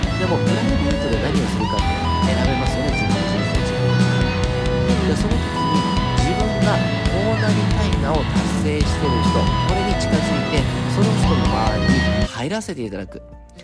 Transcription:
<<
  \new Staff \with { instrumentName = "Lead electric guitar" } { \time 4/4 \key e \major \tempo 4 = 137 e''8 b'8 cis''2 r8 b''8 | g''8 b''8 e''8 g''8 e''8 g''8 d''8 e''8 | b'8 b'2. r8 | r8 b''4. fis''8 e''8 e''4~ |
e''4 r2. | r8 b''4. fis''8 e''8 e''4 | r4. <a'' cis'''>8 <g'' b''>8 dis''4. | }
  \new Staff \with { instrumentName = "Overdriven electric guitar" } { \clef bass \time 4/4 \key e \major <a, e a cis' e'>4 <a, e a cis' e'>4. <a, e a cis' e'>4 r8 | <e gis b e'>4. <e gis b e'>4. <e gis b e'>4 | <b, dis fis b dis'>4. <b, dis fis b dis'>4. <b, dis fis b dis'>4 | <e gis b e'>4. <e gis b e'>4. <e gis b e'>8 <a, e a cis' e'>8~ |
<a, e a cis' e'>4 <a, e a cis' e'>4. <a, e a cis' e'>4 r8 | <e gis b e'>4. <e gis b e'>4. <e gis b e'>4 | <b, dis fis b dis'>4. <b, dis fis b dis'>4. <b, dis fis b dis'>4 | }
  \new Staff \with { instrumentName = "Fingered electric bass" } { \clef bass \time 4/4 \key e \major a,,16 r16 a,4 e,8 r8. cis,8. fis,,16 r16 | e,,16 r16 e,4 b,,8 r8. gis,,8. a,,16 r16 | b,,16 r16 b,4 fis,8 r8. dis,8. gis,16 r16 | e,16 r16 e4 b,,8 r8. b,,8. a,,16 r16 |
a,,16 r16 a,4 e,8 r8. cis,8. fis,16 r16 | e,,16 r16 e,4 b,,8 r8. gis,,8. ais,,16 r16 | b,,16 r16 b,4 fis,8 r8. dis,8. gis,16 r16 | }
  \new DrumStaff \with { instrumentName = "Drums" } \drummode { \time 4/4 <hho bd>4 <hho sn>8 bd8 <hho bd>8 bd8 <hho sn>4 | <hho bd>4 <hho sn>8 bd8 <hho bd>8 bd8 <hho sn>4 | <hho bd>4 <hho sn>8 bd8 <hho bd>8 bd8 <hho sn>8. bd16 | <hho bd>4 <hho sn>8 bd8 <hho bd>8 bd8 <hho sn>4 |
<hho bd>4 <hho sn>8 bd8 <hho bd>8 bd8 <hho sn>4 | <hho bd>4 <hho sn>8 bd8 <hho bd>8 bd8 <hho sn>4 | <hho bd>4 <hho sn>8 bd8 <hho bd>8 bd8 <hho sn>8. bd16 | }
>>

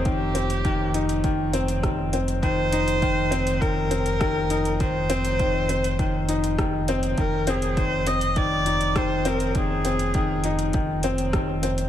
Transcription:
<<
  \new Staff \with { instrumentName = "Viola" } { \time 4/4 \key f \dorian \tempo 4 = 101 g'2 r2 | c''2 bes'2 | c''2. r4 | bes'8 aes'8 c''8 ees''8 d''4 c''8 bes'8 |
aes'2 r2 | }
  \new Staff \with { instrumentName = "Felt piano" } { \clef bass \time 4/4 \key f \dorian ees8 c'8 ees8 ees'8 ees8 c'8 ees8 c'8 | ees8 ees'8 ees8 c'8 ees8 c'8 ees8 ees'8 | ees8 c'8 ees8 c'8 ees8 ees'8 ees8 c'8 | ees8 c'8 ees8 c'8 ees8 ees'8 ees8 c'8 |
ees8 c'8 ees8 ees'8 ees8 c'8 ees8 c'8 | }
  \new Staff \with { instrumentName = "Analog synth bass" } { \clef bass \time 4/4 \key f \dorian f,,1~ | f,,1~ | f,,1 | f,,1~ |
f,,1 | }
  \new DrumStaff \with { instrumentName = "Drums" } \drummode { \time 4/4 <hh bd>8 hh16 hh16 <hh bd>8 hh16 hh16 <hh bd>8 hh16 hh16 <hh bd ss>8 hh16 hh16 | <hh bd>8 hh16 hh16 <hh bd>8 hh16 hh16 <hh bd>8 hh16 hh16 <hh bd ss>8 hh16 hh16 | <hh bd>8 hh16 hh16 <hh bd>8 hh16 hh16 <hh bd>8 hh16 hh16 <hh bd ss>8 hh16 hh16 | <hh bd>8 hh16 hh16 <hh bd>8 hh16 hh16 <hh bd>8 hh16 hh16 <hh bd ss>8 hh16 hh16 |
<hh bd>8 hh16 hh16 <hh bd>8 hh16 hh16 <hh bd>8 hh16 hh16 <hh bd ss>8 hh16 hh16 | }
>>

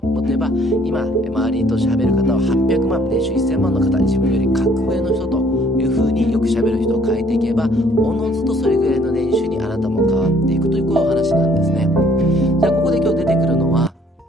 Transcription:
\new Staff \with { instrumentName = "Grand piano" } { \time 3/4 \key d \minor \tempo 4 = 91 << { r2. | r2. | r2. | r2. |
a'4 g'4 a'4 | bes'4. d''8 e''4 | c''4 d''4 e''4 | } \\ { \tuplet 3/2 { d,8 c'8 f'8 a'8 c''8 a'8 c'8 a,8 c'8 } | \tuplet 3/2 { c,8 c'8 e'8 bes'8 c''8 bes'8 c'8 g,8 c'8 } | \tuplet 3/2 { c,8 c'8 e'8 a'8 c''8 a'8 c'8 c8 c'8 } | \tuplet 3/2 { d,8 bes8 f'8 a'8 bes'8 a'8 bes8 a,8 bes8 } |
\tuplet 3/2 { d,8 a8 c'8 f'8 c'8 f'8 a8 a,8 a8 } | \tuplet 3/2 { c,8 e8 c'8 g'8 e'8 g'8 e8 g,8 e8 } | \tuplet 3/2 { c,8 e8 c'8 a'8 e'8 a'8 e8 c8 e8 } | } >> }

